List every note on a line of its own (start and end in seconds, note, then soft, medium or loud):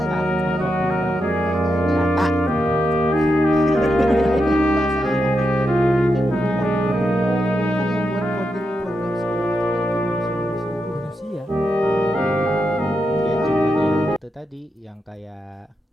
0.00 1.17 D#2 medium
0.00 0.58 F#3 medium
0.00 0.57 F#4 soft
0.00 0.58 A#4 medium
0.00 0.58 D#5 medium
0.58 1.22 F#3 medium
0.58 1.19 F#4 medium
0.58 0.92 F#4 medium
0.58 1.20 D#5 medium
0.91 1.21 A#4 medium
1.20 2.49 F2 medium
1.20 1.86 G#3 medium
1.20 1.52 G#4 medium
1.20 2.48 A#4 medium
1.20 2.48 D5 medium
1.54 2.49 F4 medium
1.85 2.49 D4 medium
2.47 3.78 D#2 medium
2.47 3.12 A#3 medium
2.47 5.06 G4 medium
2.47 3.15 G4 medium
2.47 6.13 D#5 medium
3.12 3.77 D#4 medium
3.12 3.46 G#4 medium
3.45 3.75 G4 medium
3.75 5.04 C#2 medium
3.75 4.42 A#3 medium
3.75 4.10 F4 medium
4.08 4.40 D#4 medium
4.40 4.82 D#4 medium
4.40 5.03 G4 medium
5.04 6.32 C2 medium
5.04 5.63 C4 medium
5.04 5.35 G#4 medium
5.04 8.57 G#4 medium
5.36 5.67 G4 medium
5.67 6.16 F4 medium
5.67 6.07 F4 medium
6.15 6.31 C4 medium
6.30 8.57 B1 medium
6.30 6.92 G#3 medium
6.30 6.64 D#4 medium
6.30 8.54 D#5 medium
6.62 6.93 D4 medium
6.93 7.24 A#3 medium
6.93 8.23 D#4 medium
7.26 7.41 B3 medium
7.42 7.57 A#3 medium
7.56 8.53 G#3 medium
8.22 8.53 F4 medium
8.53 8.86 G3 medium
8.53 8.86 D#4 soft
8.86 11.12 A#1 medium
8.86 10.79 F3 medium
8.86 11.12 D4 medium
8.86 9.42 A#4 soft
8.86 11.12 D5 soft
9.52 9.83 A#4 medium
9.85 10.17 C5 soft
10.17 10.50 A#4 soft
10.50 10.83 G#4 soft
10.83 10.98 A#4 soft
11.16 11.48 C5 soft
11.48 11.63 D#2 medium
11.48 12.11 G3 medium
11.48 11.80 G4 medium
11.48 12.15 A#4 medium
11.48 12.16 D#5 medium
11.81 12.16 A#1 medium
11.81 12.16 A#4 medium
12.14 12.46 G1 medium
12.14 12.80 C4 medium
12.14 12.77 D#4 medium
12.14 12.48 G4 medium
12.14 12.80 F5 medium
12.46 12.77 G#1 medium
12.46 12.77 G#4 medium
12.78 12.92 G1 medium
12.78 13.45 A#3 medium
12.78 14.03 G4 medium
12.78 13.43 A#4 medium
12.78 14.16 D#5 medium
13.10 13.45 G#1 medium
13.42 13.74 A#1 medium
13.42 14.05 D#4 medium
13.42 13.76 G4 medium
13.75 14.07 G1 medium
13.75 14.06 A#4 medium
14.06 14.16 G#1 medium
14.06 14.16 C4 medium
14.06 14.16 F4 medium
14.06 14.16 G#4 medium